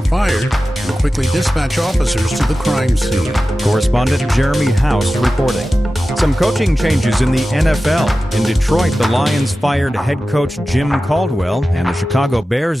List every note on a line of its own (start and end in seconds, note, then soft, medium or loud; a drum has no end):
0.00 9.51 C5 medium
0.05 0.09 F2 medium
0.05 kick loud
0.05 closed hi-hat medium
0.18 0.27 F1 medium
0.28 0.39 F2 loud
0.28 cross-stick medium
0.28 closed hi-hat medium
0.28 open hi-hat loud
0.42 0.47 C3 loud
0.42 closed hi-hat soft
0.52 0.67 F#2 medium
0.52 kick loud
0.52 snare loud
0.52 clap loud
0.52 closed hi-hat medium
0.65 0.71 G#2 medium
0.65 closed hi-hat soft
0.76 0.90 G#2 medium
0.76 closed hi-hat medium
0.76 open hi-hat loud
0.89 0.95 F3 medium
0.89 cross-stick medium
0.89 snare soft
0.89 closed hi-hat soft
0.89 mid tom medium
0.99 1.04 F2 medium
0.99 kick loud
0.99 closed hi-hat medium
1.13 1.21 F1 medium
1.13 closed hi-hat soft
1.13 mid tom medium
1.23 1.34 F2 loud
1.23 closed hi-hat medium
1.23 open hi-hat loud
1.36 1.42 C3 loud
1.36 snare medium
1.36 closed hi-hat soft
1.36 mid tom medium
1.46 1.61 F#2 medium
1.46 kick loud
1.46 snare loud
1.46 clap loud
1.46 closed hi-hat medium
1.60 1.66 G#2 medium
1.60 closed hi-hat soft
1.70 1.85 G#2 medium
1.70 snare medium
1.70 closed hi-hat medium
1.70 open hi-hat loud
1.77 snare medium
1.77 closed hi-hat medium
1.83 1.89 F3 medium
1.83 snare medium
1.83 closed hi-hat medium
1.83 closed hi-hat soft
1.88 snare medium
1.88 closed hi-hat medium
1.94 1.98 F2 medium
1.94 2.06 G#3 medium
1.94 2.06 F4 medium
1.94 2.06 C5 medium
1.94 kick loud
1.94 closed hi-hat medium
2.07 2.13 F3 medium
2.07 cross-stick medium
2.18 2.28 F2 loud
2.18 cross-stick medium
2.18 closed hi-hat medium
2.18 open hi-hat loud
2.31 2.36 C3 loud
2.31 2.41 G#3 medium
2.31 2.41 F4 medium
2.31 2.41 F5 medium
2.31 closed hi-hat medium
2.41 2.56 F#2 medium
2.41 kick loud
2.41 cross-stick soft
2.41 snare loud
2.41 clap loud
2.41 closed hi-hat medium
2.54 2.60 G#2 medium
2.54 snare soft
2.54 closed hi-hat soft
2.65 2.79 G#2 medium
2.65 2.77 G#3 medium
2.65 2.77 F4 medium
2.65 2.77 C5 loud
2.65 closed hi-hat medium
2.65 open hi-hat loud
2.77 2.84 F3 medium
2.77 cross-stick medium
2.77 closed hi-hat soft
2.77 mid tom medium
2.88 2.93 F2 medium
2.88 kick loud
2.88 closed hi-hat medium
3.01 3.07 F3 medium
3.01 3.22 G#3 loud
3.01 3.22 F4 medium
3.01 3.22 A#4 loud
3.01 cross-stick medium
3.01 snare medium
3.01 closed hi-hat soft
3.12 3.23 F2 loud
3.12 cross-stick soft
3.12 closed hi-hat medium
3.12 mid tom medium
3.12 open hi-hat loud
3.25 3.31 C3 loud
3.25 3.35 G#3 medium
3.25 3.35 F4 medium
3.25 3.35 D#5 medium
3.25 closed hi-hat soft
3.35 3.50 F#2 medium
3.35 kick loud
3.35 snare loud
3.35 clap loud
3.35 closed hi-hat medium
3.49 3.55 G#2 medium
3.49 3.66 G#3 medium
3.49 3.66 F4 medium
3.49 3.66 C5 loud
3.49 cross-stick medium
3.49 closed hi-hat soft
3.59 3.74 G#2 medium
3.59 closed hi-hat medium
3.59 open hi-hat loud
3.72 3.78 F3 medium
3.72 snare soft
3.72 closed hi-hat soft
3.72 mid tom medium
3.82 3.87 F2 medium
3.82 3.95 G#3 medium
3.82 3.95 F4 medium
3.82 3.95 C5 medium
3.82 kick loud
3.82 closed hi-hat medium
3.96 4.02 F3 medium
3.96 cross-stick medium
4.07 4.17 F2 loud
4.07 cross-stick medium
4.07 closed hi-hat medium
4.07 open hi-hat loud
4.20 4.25 C3 loud
4.20 4.30 G#3 medium
4.20 4.30 F4 medium
4.20 4.30 F5 medium
4.20 closed hi-hat medium
4.30 4.45 F#2 medium
4.30 kick loud
4.30 cross-stick soft
4.30 snare loud
4.30 clap loud
4.30 closed hi-hat loud
4.30 closed hi-hat medium
4.43 4.49 G#2 medium
4.43 closed hi-hat soft
4.54 4.68 G#2 medium
4.54 4.66 G#3 medium
4.54 4.66 F4 medium
4.54 4.66 C5 loud
4.54 closed hi-hat medium
4.54 open hi-hat loud
4.67 4.73 F3 medium
4.67 cross-stick medium
4.67 snare soft
4.67 closed hi-hat soft
4.67 mid tom medium
4.77 4.82 F2 medium
4.77 kick loud
4.77 closed hi-hat medium
4.90 4.96 F3 medium
4.90 5.11 G#3 loud
4.90 5.11 F4 medium
4.90 5.11 A#4 loud
4.90 cross-stick medium
4.90 closed hi-hat soft
4.90 mid tom medium
5.01 5.12 F2 loud
5.01 cross-stick soft
5.01 closed hi-hat medium
5.01 open hi-hat medium
5.14 5.20 C3 loud
5.14 5.24 G#3 medium
5.14 5.24 F4 medium
5.14 5.24 D#5 medium
5.14 snare medium
5.14 closed hi-hat soft
5.14 mid tom medium
5.25 5.39 F#2 medium
5.25 kick loud
5.25 snare loud
5.25 clap loud
5.25 closed hi-hat medium
5.38 5.44 G#2 medium
5.38 5.55 G#3 medium
5.38 5.55 F4 medium
5.38 5.55 C5 loud
5.38 cross-stick medium
5.38 closed hi-hat soft
5.48 5.63 G#2 medium
5.48 snare medium
5.48 closed hi-hat medium
5.48 open hi-hat loud
5.61 5.67 F3 medium
5.61 snare soft
5.61 closed hi-hat soft
5.72 5.76 F2 medium
5.72 5.84 G#3 medium
5.72 5.84 F4 medium
5.72 5.84 C5 medium
5.72 kick loud
5.72 closed hi-hat medium
5.85 5.91 F3 medium
5.85 cross-stick medium
5.96 6.06 F2 loud
5.96 cross-stick medium
5.96 closed hi-hat medium
5.96 open hi-hat loud
6.09 6.14 C3 loud
6.09 6.19 G#3 medium
6.09 6.19 F4 medium
6.09 6.19 F5 medium
6.09 closed hi-hat medium
6.19 6.34 F#2 medium
6.19 kick loud
6.19 cross-stick soft
6.19 snare loud
6.19 clap loud
6.19 closed hi-hat medium
6.32 6.38 G#2 medium
6.32 snare soft
6.32 closed hi-hat soft
6.43 6.57 G#2 medium
6.43 6.55 G#3 medium
6.43 6.55 F4 medium
6.43 6.55 C5 medium
6.43 closed hi-hat medium
6.43 open hi-hat loud
6.56 6.62 F3 medium
6.56 cross-stick medium
6.56 closed hi-hat soft
6.56 closed hi-hat medium
6.56 mid tom medium
6.66 6.71 F2 medium
6.66 kick loud
6.66 closed hi-hat medium
6.78 6.85 F3 medium
6.78 7.00 G#3 medium
6.78 7.00 F4 medium
6.78 7.00 A#4 loud
6.78 cross-stick medium
6.78 snare medium
6.78 closed hi-hat soft
6.90 7.01 F2 loud
6.90 cross-stick soft
6.90 closed hi-hat medium
6.90 mid tom medium
6.90 open hi-hat loud
7.03 7.09 C3 loud
7.03 7.13 G#3 medium
7.03 7.13 F4 medium
7.03 7.13 D#5 medium
7.03 closed hi-hat soft
7.13 7.28 F#2 medium
7.13 kick loud
7.13 snare loud
7.13 clap loud
7.13 closed hi-hat medium
7.27 7.33 G#2 medium
7.27 7.44 G#3 medium
7.27 7.44 F4 medium
7.27 7.44 C5 loud
7.27 cross-stick medium
7.27 closed hi-hat soft
7.37 7.52 G#2 medium
7.37 snare loud
7.37 closed hi-hat medium
7.37 open hi-hat loud
7.50 7.56 F3 medium
7.50 closed hi-hat medium
7.50 mid tom medium
7.60 7.65 F2 medium
7.60 7.73 G#3 medium
7.60 7.73 F4 medium
7.60 7.73 C5 medium
7.60 kick loud
7.60 snare soft
7.60 closed hi-hat medium
7.74 7.80 F3 medium
7.74 cross-stick medium
7.74 snare loud
7.74 closed hi-hat medium
7.74 closed hi-hat soft
7.85 7.95 F2 loud
7.85 cross-stick medium
7.85 open hi-hat loud
7.97 8.03 C3 loud
7.97 8.08 G#3 medium
7.97 8.08 F4 medium
7.97 8.08 F5 medium
7.97 snare soft
7.97 closed hi-hat medium
8.08 8.23 F#2 medium
8.08 kick loud
8.08 cross-stick soft
8.08 snare loud
8.08 clap loud
8.08 closed hi-hat medium
8.21 8.27 G#2 medium
8.21 closed hi-hat soft
8.31 8.46 G#2 medium
8.31 8.44 G#3 medium
8.31 8.44 F4 medium
8.31 8.44 C5 loud
8.31 snare medium
8.31 closed hi-hat medium
8.31 open hi-hat loud
8.45 8.51 F3 medium
8.45 cross-stick medium
8.45 snare loud
8.45 closed hi-hat medium
8.45 mid tom medium
8.55 8.60 F2 medium
8.55 kick loud
8.55 closed hi-hat medium
8.68 8.74 F3 medium
8.68 8.77 G#3 loud
8.68 8.77 F4 medium
8.68 8.77 A#4 loud
8.68 cross-stick medium
8.68 mid tom medium
8.68 open hi-hat medium
8.79 8.90 F2 loud
8.79 8.98 G#3 medium
8.79 8.98 F4 medium
8.79 8.98 C5 loud
8.79 cross-stick soft
8.79 closed hi-hat medium
8.79 open hi-hat medium
8.92 8.98 C3 loud
8.92 snare medium
8.92 closed hi-hat medium
8.92 mid tom medium
9.03 9.17 F#2 medium
9.03 snare loud
9.03 clap loud
9.03 closed hi-hat medium
9.16 9.22 G#2 medium
9.16 9.26 G#3 medium
9.16 9.26 F4 medium
9.16 9.26 C5 loud
9.16 cross-stick medium
9.16 closed hi-hat soft
9.16 high tom medium
9.26 9.41 G#2 medium
9.26 snare medium
9.26 closed hi-hat medium
9.26 open hi-hat loud
9.39 9.45 F3 medium
9.39 snare soft
9.39 closed hi-hat medium
9.39 mid tom medium
9.50 9.54 F2 medium
9.50 9.62 G#3 medium
9.50 9.62 F4 medium
9.50 12.43 G#4 medium
9.50 9.62 C5 medium
9.50 shaker soft
9.63 9.69 F3 medium
9.73 9.84 F2 loud
9.73 shaker medium
9.87 9.92 C3 loud
9.87 9.97 G#3 medium
9.87 9.97 F4 medium
9.87 9.97 F5 medium
9.87 shaker soft
9.97 10.12 F#2 medium
9.97 clap loud
9.97 shaker soft
10.10 10.16 G#2 medium
10.21 10.35 G#2 medium
10.21 10.33 G#3 medium
10.21 10.33 F4 medium
10.21 10.33 C5 medium
10.21 shaker medium
10.34 10.40 F3 medium
10.34 shaker soft
10.44 10.49 F2 medium
10.44 shaker soft
10.57 10.63 F3 medium
10.57 10.78 G#3 medium
10.57 10.78 F4 medium
10.57 10.78 A#4 loud
10.57 shaker soft
10.68 10.79 F2 loud
10.68 shaker medium
10.81 10.87 C3 loud
10.81 10.91 G#3 medium
10.81 10.91 F4 medium
10.81 10.91 D#5 medium
10.81 shaker soft
10.92 11.06 F#2 medium
10.92 clap loud
10.92 shaker soft
11.05 11.10 G#2 medium
11.05 11.22 G#3 medium
11.05 11.22 F4 medium
11.05 11.22 C5 medium
11.15 11.30 G#2 medium
11.15 shaker medium
11.28 11.34 F3 medium
11.28 shaker soft
11.39 11.43 F2 medium
11.39 11.51 G#3 medium
11.39 11.51 F4 medium
11.39 11.51 C5 medium
11.39 shaker soft
11.52 11.58 F3 medium
11.52 shaker soft
11.62 11.73 F2 loud
11.62 shaker medium
11.76 11.81 C3 loud
11.76 11.86 G#3 medium
11.76 11.86 F4 medium
11.76 11.86 F5 medium
11.76 shaker soft
11.86 12.01 F#2 medium
11.86 clap loud
11.86 shaker soft
11.99 12.05 G#2 medium
12.10 12.24 G#2 medium
12.10 12.22 G#3 medium
12.10 12.22 F4 medium
12.10 12.22 C5 medium
12.10 shaker medium
12.23 12.29 F3 medium
12.23 shaker soft
12.33 12.38 F2 medium
12.33 shaker soft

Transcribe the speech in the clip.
fired and quickly dispatch officers to the crime scene. Correspondent Jeremy House reporting. Some coaching changes in the NFL. In Detroit, the Lions fired head coach Jim Caldwell, and the Chicago Bears